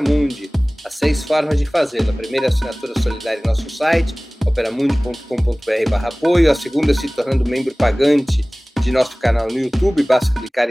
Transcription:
0.06 kick, snare, closed hi-hat, tambourine
0.30 open hi-hat, tambourine
0.44 closed hi-hat, tambourine
0.54 kick, closed hi-hat, tambourine
0.68 closed hi-hat, tambourine
0.78 open hi-hat, tambourine
0.92 closed hi-hat, tambourine
1.02 kick, snare, closed hi-hat, tambourine, high woodblock
1.16 closed hi-hat, tambourine
1.27 open hi-hat, tambourine
1.41 tambourine
1.51 kick, closed hi-hat, tambourine
1.65 closed hi-hat, tambourine
1.75 open hi-hat, tambourine
1.89 closed hi-hat, tambourine
1.99 kick, snare, closed hi-hat, tambourine
2.24 open hi-hat, tambourine
2.38 closed hi-hat, tambourine, high woodblock
2.48 kick, closed hi-hat, tambourine
2.62 snare, closed hi-hat, tambourine, high woodblock
2.72 open hi-hat, tambourine
2.86 closed hi-hat, tambourine
2.96 kick, snare, closed hi-hat, tambourine
3.10 closed hi-hat, tambourine, high woodblock
3.20 open hi-hat, tambourine
3.35 tambourine
3.44 kick, closed hi-hat, tambourine
3.58 snare, closed hi-hat, tambourine
3.69 open hi-hat, tambourine
3.82 closed hi-hat, tambourine
3.93 kick, snare, closed hi-hat, tambourine
4.16 open hi-hat, tambourine
4.31 closed hi-hat, tambourine
4.41 kick, closed hi-hat, tambourine
4.55 closed hi-hat, tambourine
4.65 open hi-hat, tambourine
4.80 closed hi-hat, tambourine
4.89 kick, snare, closed hi-hat, tambourine, high woodblock
5.04 closed hi-hat, tambourine
5.14 open hi-hat, tambourine
5.28 tambourine
5.38 kick, closed hi-hat, tambourine
5.52 closed hi-hat, tambourine
5.62 open hi-hat, tambourine
5.76 closed hi-hat, tambourine
5.86 kick, snare, closed hi-hat, tambourine
6.01 closed hi-hat
6.11 open hi-hat, tambourine
6.25 closed hi-hat, tambourine, high woodblock
6.35 kick, closed hi-hat, tambourine
6.49 snare, closed hi-hat, tambourine, high woodblock
6.59 open hi-hat, tambourine
6.73 closed hi-hat, tambourine
6.83 kick, snare, closed hi-hat, tambourine
6.97 closed hi-hat, tambourine, high woodblock
7.07 open hi-hat, tambourine
7.22 closed hi-hat, tambourine
7.32 kick, closed hi-hat, tambourine
7.45 snare, closed hi-hat, tambourine
7.55 open hi-hat, tambourine
7.70 closed hi-hat, tambourine
7.80 kick, snare, closed hi-hat, tambourine
8.04 open hi-hat, tambourine
8.18 closed hi-hat, tambourine
8.28 kick, closed hi-hat, tambourine
8.42 closed hi-hat, tambourine
8.52 open hi-hat, tambourine
8.66 closed hi-hat, tambourine
8.76 kick, snare, closed hi-hat, tambourine, high woodblock
8.91 closed hi-hat, tambourine
9.01 open hi-hat, tambourine
9.15 tambourine
9.25 kick, closed hi-hat, tambourine
9.39 closed hi-hat, tambourine
9.49 open hi-hat, tambourine
9.64 closed hi-hat, tambourine
9.73 kick, snare, closed hi-hat, tambourine
9.98 open hi-hat, tambourine
10.11 closed hi-hat, tambourine, high woodblock
10.21 kick, closed hi-hat, tambourine
10.36 snare, closed hi-hat, tambourine, high woodblock

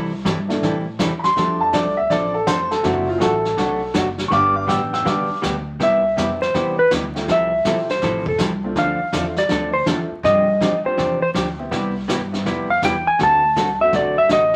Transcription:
Already playing: C2 C3 E3 G3 C4 E4 A4
0.25 G2 C3 E3 G3 C4 E4 A4, kick, snare, hi-hat pedal
0.48 E3 A3 D4, snare
0.62 A2 C3 E3 G3 C4 E4 A4, brush sweep, kick, snare
0.99 E2 C3 E3 G3 C4 E4 A4, kick, snare, hi-hat pedal
1.19 B5
1.24 C6, snare
1.36 F2 F3 G3 A3 C4 D4 A4, brush sweep, kick, snare
1.60 A5
1.73 C2 F3 C4 D4 A4 D5, kick, snare, hi-hat pedal
1.97 E5
2.10 A1 F3 C4 D4 A4 D5, brush sweep, kick, snare
2.34 A4
2.47 F1 F3 C4 D4 A4 C5, kick, snare, hi-hat pedal
2.71 A4, snare
2.83 F#1 C3 F#3 A3 C4 D4 E4 F#4, brush sweep, kick, snare
3.09 F4
3.18 A1 C3 F#3 A3 D4 F#4 G#4, kick, snare, hi-hat pedal
3.22 A4
3.45 snare
3.57 B1 C3 F#3 A3 D4 F#4, brush sweep, kick, snare
3.94 F#1 C3 F#3 A3 D4 F#4, kick, snare, hi-hat pedal
4.18 snare
4.28 G1 D3 G3 B3 D4 G4 F5 C#6, brush sweep, kick, snare
4.32 B3 D4 D6
4.55 F5 D6
4.67 A1 D3 G3 B3 D4 G4 G5 E6, kick, snare, hi-hat pedal
4.93 G5 E6, snare
5.05 B1 D3 G3 B3 D4 G4 F5 D6, brush sweep, kick, snare
5.29 muted upright bass stroke
5.42 D2 D3 G3 B3 D4 G4, kick, snare, hi-hat pedal
5.80 C2 C3 G3 B3 E4 G4 E5, brush sweep, kick, snare
6.16 F2 C3 G3 B3 C4 D4 E4 G4, kick, snare, hi-hat pedal
6.42 C5, snare
6.54 E2 C3 G3 B3 E4 G4, brush sweep, kick, snare
6.79 B4
6.91 D2 C3 G3 B3 E4 G4, kick, snare, hi-hat pedal
7.15 A3 C4 E4 F4 G4, snare
7.28 C2 C3 F3 C4 E4 A4 E5, brush sweep, kick, snare
7.65 B1 C3 F3 A3 C4 E4 F4 G4 A4, kick, snare, hi-hat pedal
7.89 C5, snare
8.02 A1 C3 F3 C4 E4 A4, brush sweep, kick, snare
8.26 A4, kick
8.38 C2 C3 F3 C4 E4 A4, kick, snare, hi-hat pedal
8.64 A3 C4 D4 E4 F4
8.76 D2 D3 F3 C4 D4 A4 F5, brush sweep, kick, snare
9.01 muted upright bass stroke
9.13 E2 D3 F3 A3 C4 D4 E4 F4 A4, kick, snare, hi-hat pedal
9.36 D5, snare
9.49 D2 D3 F3 C4 D4 A4, brush sweep, kick, snare
9.74 C5
9.86 E2 D3 F3 A3 C4 D4 E4 F4 A4, kick, snare, hi-hat pedal
10.11 muted upright bass stroke
10.23 G2 C3 F3 C4 D4 G4 D#5, brush sweep, kick, snare
10.61 C2 C3 F3 C4 D4 G4, kick, snare, hi-hat pedal
10.84 G3 C4 D4 F4 G4 C5, muted upright bass stroke
10.97 E2 C3 F3 C4 D4 G4, brush sweep, kick, snare
11.22 C5
11.34 D2 C3 F3 C4 D4 G4, kick, snare, hi-hat pedal
11.59 G3 B3 C4 E4 G4
11.71 C2 C3 G3 B3 E4 G4, brush sweep, kick, snare
12.08 G2 C3 G3 B3 E4 G4, kick, snare, hi-hat pedal
12.31 G3 B3 C4 E4 G4, snare
12.45 F2 C3 G3 B3 E4 G4, brush sweep, kick, snare
12.70 F5
12.82 E2 C3 G3 B3 E4 G4 G5, kick, snare, hi-hat pedal
13.07 G#5
13.19 D2 D3 A3 C4 F#4 A4, brush sweep, kick, snare
13.23 A5
13.56 C2 D3 A3 C4 F#4 A4, kick, snare, hi-hat pedal
13.80 F#3 A3 C4 D4 F#4 E5
13.93 B1 D3 A3 C4 F#4 A4 D5, brush sweep, kick, snare
14.18 E5
14.29 A1 D3 A3 C4 F#4 A4 D#5, kick, snare, hi-hat pedal

